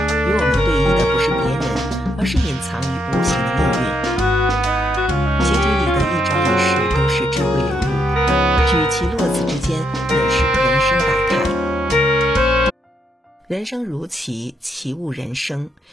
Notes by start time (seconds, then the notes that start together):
Already playing: D2 D4 G#4
0.08 A4, hi-hat pedal, ride
0.39 B4, ride
0.53 G1 C#4, kick, ride
0.57 A#4
0.85 F3 A#3 C#4 G4
0.99 B1, hi-hat pedal, ride
1.30 E3 A#3 C4 G4
1.44 C2 A#3
1.60 snare
1.75 snare
1.91 hi-hat pedal, high tom
2.06 mid tom
2.21 mid tom
2.35 F2 A#3, kick, crash
2.82 hi-hat pedal, ride
3.12 E2 F3 G#3 A#3 D#4 G4, ride
3.27 C2 C4, kick, snare, ride
3.58 F3 G#3 A#3 C#4 D#4 G4, kick
3.73 D#4, hi-hat pedal, ride
4.04 F4, snare, ride
4.17 G#1 B3, kick, ride
4.21 F#4
4.49 A#3, snare
4.64 D#4, hi-hat pedal, ride
4.94 F#4, ride
5.08 C#2 C#4 F4, kick, ride
5.27 D#4
5.38 F3 B3 C#4 D#4 F4 A#4, snare
5.54 G4, hi-hat pedal, ride
5.87 F4
5.98 F#2 C4, kick, ride
6.03 D#4
6.30 F4, ride
6.45 F#3 A#3 C#4 F4 F#4 G#4, hi-hat pedal, ride
6.76 G#4, ride
6.91 C#2, kick, ride
6.95 A#4
7.36 F#3 A#3 C#4 F4 A#4, hi-hat pedal, ride
7.41 G#4
7.70 F#4
7.81 C#2 B3, kick, ride
7.87 G4
8.16 A#4
8.27 F3 B3 C#4 D#4 G#4 C#5, hi-hat pedal, ride
8.58 A#4, kick, crash
8.72 G#1
9.03 kick
9.18 F3 B3 C#4 D#4 G#4, hi-hat pedal, ride
9.33 snare
9.48 snare
9.63 C2 C4, kick, ride
9.94 snare
10.09 G3 A#3 C4 D#4 A#4, hi-hat pedal, ride
10.39 kick, ride
10.54 G1 C5, kick, ride
10.99 A#4, hi-hat pedal, ride
11.30 G3 C#4 D#4 F4 C5, muted upright bass stroke, ride
11.44 D#2 C#4, kick, ride
11.90 C#2 A#4, hi-hat pedal, ride
12.21 ride
12.35 A#1 C5, kick, ride
12.66 G3 C#4 D#4 F4 C5, ride